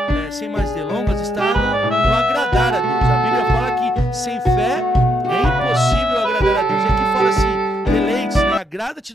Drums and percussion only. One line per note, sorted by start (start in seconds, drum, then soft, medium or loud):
0.10 kick medium
0.59 kick medium
1.07 kick medium
1.56 kick medium
2.04 kick medium
2.53 kick medium
3.01 kick medium
3.50 kick medium
3.98 kick medium
4.47 kick medium
4.95 kick medium
5.44 kick medium
5.92 kick medium
6.40 kick medium
6.89 kick medium
7.38 kick medium
7.87 kick medium
8.35 kick medium